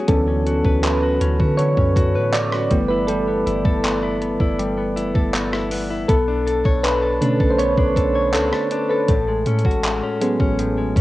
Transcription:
Already playing: A3 F#4 G#4 C#5
0.08 D2 D3 E3 F#3 B3 C#4 A4, kick, closed hi-hat
0.28 C#4
0.47 F#4, closed hi-hat
0.65 D2 B4, kick
0.83 C#4 B4, clap, closed hi-hat
1.03 F#4
1.21 D2 C#4, closed hi-hat
1.40 D3 F#4, kick
1.57 D3 C#5, closed hi-hat
1.77 F#2 C#4, kick
1.96 F#4, kick, closed hi-hat
2.15 A2 B4
2.33 C#4 D5, clap, closed hi-hat
2.52 F#4, cross-stick
2.71 G1 E3 G3 A3 B3, kick, closed hi-hat
2.88 E4 B4
3.07 G3 A4, closed hi-hat
3.28 B3
3.46 G1 E4, closed hi-hat
3.65 G1 A4, kick
3.84 B3, clap, closed hi-hat
4.03 E4
4.22 B3, closed hi-hat
4.40 G1 E4, kick
4.59 G3, closed hi-hat
4.78 B3
4.96 F#1 E4, closed hi-hat
5.15 G1 A4, kick
5.34 B3, clap, closed hi-hat
5.53 E4, cross-stick
5.71 B3, open hi-hat
5.90 E4
6.08 B1 B3 A4, kick, closed hi-hat
6.28 D4
6.47 A4, closed hi-hat
6.65 B1 C#5, kick
6.83 D4 B4, clap, closed hi-hat
7.02 A4
7.21 B2 D3 A3 C#4 D4, closed hi-hat
7.40 B1 A4, kick
7.50 C5
7.58 B3 C#5, closed hi-hat
7.78 B1 D4, kick
7.96 A4, kick, closed hi-hat
8.15 C#5
8.33 C#2 D4 A4, clap, closed hi-hat
8.53 A4, cross-stick
8.71 D4, closed hi-hat
8.89 A4 B4
9.08 A1 A2 A4, kick, closed hi-hat
9.28 G#3
9.46 A2 C#4, closed hi-hat
9.59 closed hi-hat
9.65 A1 F#4, kick
9.71 closed hi-hat
9.83 G#3, clap, closed hi-hat
10.03 C#4
10.21 F#3 G#3 B3 C#4 G#4, closed hi-hat
10.40 A1 C#4, kick
10.59 A2, closed hi-hat
10.78 G#3
10.96 E2 C#4, kick, closed hi-hat

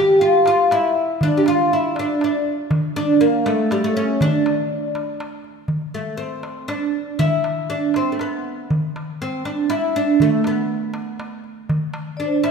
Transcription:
Already playing: G4 G5
0.13 G5
0.19 F4 F5
0.46 F4 F5, darbuka tek
0.71 E4 E5, darbuka tek
0.97 darbuka ka
1.21 D4 D5, darbuka dum
1.33 darbuka ka
1.37 G4
1.46 F4 F5, darbuka tek
1.72 E4 E5
1.95 D5, darbuka tek
1.99 D4
2.15 E5
2.21 D4 D5, darbuka tek
2.47 darbuka ka
2.71 darbuka dum
2.83 darbuka ka
2.96 D4 D5, darbuka tek
3.21 A#3 A#4
3.46 A3 A4, darbuka tek
3.71 G3 G4, darbuka tek
3.84 A3 A4
3.94 C#4 C#5, darbuka ka
4.21 D4 D5, darbuka dum
4.46 darbuka tek
4.95 darbuka tek
5.20 darbuka tek
5.44 darbuka ka
5.68 darbuka dum
5.81 darbuka ka
5.94 A3
6.17 C4
6.43 darbuka tek
6.68 D4, darbuka tek
6.95 darbuka ka
7.19 E4, darbuka dum
7.32 darbuka ka
7.44 darbuka tek
7.70 D4
7.94 C4, darbuka tek
8.12 A3
8.19 B3, darbuka tek
8.46 darbuka ka
8.70 darbuka dum
8.83 darbuka ka
8.96 darbuka tek
9.22 C4
9.45 D4, darbuka tek
9.70 E4, darbuka tek
9.96 D4, darbuka ka
10.20 A3, darbuka dum
10.32 darbuka ka
10.44 B3, darbuka tek
10.94 darbuka tek
11.20 darbuka tek
11.44 darbuka ka
11.69 darbuka dum
11.81 darbuka ka
11.94 darbuka tek
12.17 D4 D5
12.26 C5
12.33 D5
12.44 E4, darbuka tek

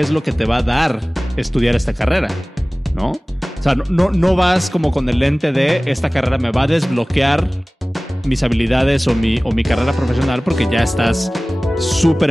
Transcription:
0.03 G2, snare, clap, closed hi-hat
0.17 closed hi-hat
0.31 E2, kick, closed hi-hat
0.45 D#1, kick, closed hi-hat
0.59 E1, kick, closed hi-hat
0.73 closed hi-hat
0.88 closed hi-hat
1.02 E2, closed hi-hat
1.16 B1, snare, clap, closed hi-hat
1.30 closed hi-hat
1.44 E1, closed hi-hat
1.59 closed hi-hat
1.73 F#1, kick, closed hi-hat
1.87 closed hi-hat
2.01 C#2, kick, closed hi-hat
2.15 closed hi-hat
2.29 F#2, snare, clap, closed hi-hat
2.44 closed hi-hat
2.57 F#1, kick, closed hi-hat
2.72 F1, closed hi-hat
2.86 F#1, kick, closed hi-hat
2.99 closed hi-hat
3.14 closed hi-hat
3.28 F#1, closed hi-hat
3.42 snare, clap, closed hi-hat
3.57 F#1, closed hi-hat
3.71 G1, closed hi-hat
3.85 closed hi-hat
3.99 B1, kick, closed hi-hat
4.14 closed hi-hat
4.27 D2, kick, closed hi-hat
4.42 closed hi-hat
4.56 G2, snare, clap, closed hi-hat
4.70 closed hi-hat
4.84 E2, kick, closed hi-hat
4.98 D#1, closed hi-hat
5.12 E2, kick, closed hi-hat
5.26 closed hi-hat
5.40 closed hi-hat
5.55 E3, closed hi-hat
5.68 B2, snare, clap, closed hi-hat
5.83 closed hi-hat
5.97 E2, closed hi-hat
6.12 closed hi-hat
6.26 F#2, kick, closed hi-hat
6.40 closed hi-hat
6.54 A2, kick, closed hi-hat
6.68 closed hi-hat
6.82 F#3, snare, clap, closed hi-hat
6.96 closed hi-hat
7.10 F#2, kick, closed hi-hat
7.24 F2, closed hi-hat
7.38 F#2, kick, closed hi-hat
7.52 closed hi-hat
7.67 closed hi-hat
7.81 F#2, closed hi-hat
7.95 snare, clap, closed hi-hat
8.09 F#2, closed hi-hat
8.24 G1, closed hi-hat
8.38 closed hi-hat
8.52 kick, closed hi-hat
8.66 A1, closed hi-hat
8.80 B1, kick, closed hi-hat
8.95 E2, closed hi-hat
9.09 B1, snare, clap, closed hi-hat
9.23 C#2, closed hi-hat
9.37 D2, kick, closed hi-hat
9.51 D#2, kick, closed hi-hat
9.65 E2 D4 F#4 G4 A4, kick, closed hi-hat, crash
9.72 B4
9.79 closed hi-hat
9.93 closed hi-hat
10.08 D2, closed hi-hat
10.21 snare, clap, closed hi-hat
10.36 closed hi-hat
10.50 E2 D4 F#4 G4 B4, open hi-hat
10.64 closed hi-hat
10.78 F#2 E4 F#4 A4 C#5, kick, closed hi-hat
10.92 F#2 E4 F#4 A4 C#5, closed hi-hat
11.06 F#3, kick, closed hi-hat
11.21 closed hi-hat
11.35 snare, clap, closed hi-hat
11.49 F#2, closed hi-hat
11.63 F#2 E4 F#4 A4 B4, kick, closed hi-hat
11.77 F2, closed hi-hat
11.91 F#2, kick, closed hi-hat
12.05 closed hi-hat
12.20 closed hi-hat

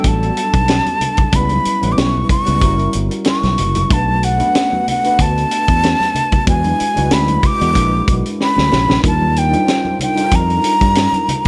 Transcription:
Already playing: F#3 G3 B3 D4 F#4 A4
0.04 A1 A5, kick, closed hi-hat
0.23 closed hi-hat
0.37 closed hi-hat
0.54 B1, kick, closed hi-hat
0.68 snare, closed hi-hat
0.86 closed hi-hat, high conga
1.01 closed hi-hat, muted conga, low conga
1.17 kick, closed hi-hat, high conga, low conga
1.32 C#2 G3 B3 C#4 E4 B4 B5, kick, closed hi-hat, muted conga
1.49 closed hi-hat, high conga
1.65 muted fingered electric bass stroke, closed hi-hat
1.81 A1 G3 B3 C#4 E4 B4, closed hi-hat, high conga
1.92 D6
1.97 B1 C#6, snare, closed hi-hat, muted conga
2.15 high conga
2.29 C#6, kick, closed hi-hat, muted conga, low conga
2.45 C#2 G3 B3 C#4 E4 B4, closed hi-hat
2.61 F#1 G3 C#4 E4 F#4 A#4, kick, closed hi-hat, muted conga
2.79 closed hi-hat
2.93 G1, closed hi-hat, muted conga
3.11 closed hi-hat
3.25 snare, closed hi-hat, muted conga
3.29 C#6
3.43 B1, snare, closed hi-hat, high conga
3.58 F#1, closed hi-hat, low conga
3.75 closed hi-hat, high conga, low conga
3.89 B1 A3 B3 D4 F#4 B4, kick, closed hi-hat, muted conga
3.93 A5
4.08 high conga
4.23 F#5, closed hi-hat, muted conga
4.37 A3 B3 D4 F#4 B4, closed hi-hat, high conga
4.55 snare, closed hi-hat, muted conga
4.73 high conga
4.88 F#5, closed hi-hat, low conga
5.03 A3 B3 D4 F#4 B4, closed hi-hat
5.19 D2 A5, kick, closed hi-hat
5.38 closed hi-hat
5.51 closed hi-hat
5.68 E2, kick, closed hi-hat
5.83 snare, closed hi-hat, muted conga
6.00 snare, high conga
6.15 closed hi-hat, muted conga, low conga
6.32 kick, closed hi-hat, high conga, low conga
6.46 E2 G#3 D4 E4 F#4 B4 G#5, kick, closed hi-hat, muted conga
6.64 closed hi-hat, high conga
6.79 muted fingered electric bass stroke, closed hi-hat, muted conga
6.95 C#2 G#3 D4 E4 F#4 B4, closed hi-hat, high conga
7.10 D2 B5, snare, closed hi-hat, muted conga
7.28 closed hi-hat, high conga
7.43 D6, kick, closed hi-hat, muted conga, low conga
7.60 E2 G#3 D4 E4 F#4 A#4, closed hi-hat
7.68 B4
7.74 A#1, kick, closed hi-hat, muted conga
8.08 B1, kick, closed hi-hat, muted conga
8.26 closed hi-hat
8.40 B5, snare
8.57 D2, snare, high conga
8.72 A#1, snare, muted conga, low conga
8.88 snare, high conga, low conga
9.02 D#2 G3 D4 D#4 F4 A#4, kick, closed hi-hat
9.07 A5
9.21 high conga
9.36 G5, closed hi-hat
9.50 G3 D4 D#4 F4 C5, closed hi-hat, high conga
9.68 snare, closed hi-hat
9.85 high conga
9.99 G5, closed hi-hat, low conga
10.15 G3 D4 D#4 F4 A4, closed hi-hat
10.24 A#4
10.31 F2, kick, closed hi-hat, muted conga
10.35 A#5
10.50 closed hi-hat
10.64 closed hi-hat, muted conga
10.81 G2, kick, closed hi-hat
10.95 snare, closed hi-hat, muted conga
11.13 closed hi-hat, high conga
11.29 closed hi-hat, muted conga, low conga
11.45 closed hi-hat

